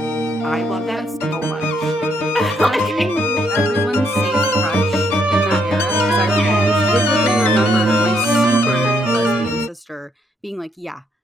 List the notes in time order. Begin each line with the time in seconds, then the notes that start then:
Already playing: A#2 D#4 A#4 G5
0.39 D#4 A#4 F5
0.80 D4 A#4
1.21 D#3 D#4 A#4 F6
1.32 D#6
1.42 D#3 D#4 G6
1.61 D#3 D#4 D#6
1.72 C6
1.81 D#3 D#4 D6
2.01 D#3 D#4 D#6
2.11 F6
2.20 D#3 D#4 D#6
2.39 G#2 D#4 C5 C6
2.50 D6
2.59 G#2 D#4 D#6
2.77 G#2 D#4 C6
2.98 G#2 D#4
3.09 D6
3.16 G#2 D#4 A#4 D#6
3.37 G#2 D#4
3.47 F6
3.55 G#2 D4 G#4 G#6
3.66 F6
3.75 G#2 D4 G#6
3.93 G#2 D4 C5 F6
4.05 D6
4.13 G#2 D4 D#6
4.32 G#2 D4 F6
4.44 G6
4.52 G#2 D4 F6
4.72 G2 D#4 A#4 D6
4.82 D#6
4.92 G2 D#4 F6
5.11 G2 D#4 D5 D6
5.31 G2 D#4
5.42 D#6
5.50 G2 D#4 C5 F6
5.70 G2 D#4
5.80 G6
5.90 G#2 D#4 B4 G6
6.00 F6
6.09 F4 G#6
6.29 D#4 D#5 F6
6.39 D6
6.47 F4 D#6
6.67 D#4 F6
6.88 F4
6.96 G6
7.06 A2 D#4 D5 F#6
7.16 F6
7.26 F#4 C7
7.46 D#4 C5 A6
7.57 F6
7.66 F#4 F#6
7.85 D#4 C5 F6
8.05 F#4
8.15 D#6
8.24 A#2 D4 D5 G6
8.35 F6
8.44 F4 G6
8.63 C3 C5 D#5 D#6
8.74 D6
8.83 G#4 D#6
9.04 A#2 A#4 D5 F6
9.15 G6
9.25 G#4 F6
9.45 D#2 A#4 F6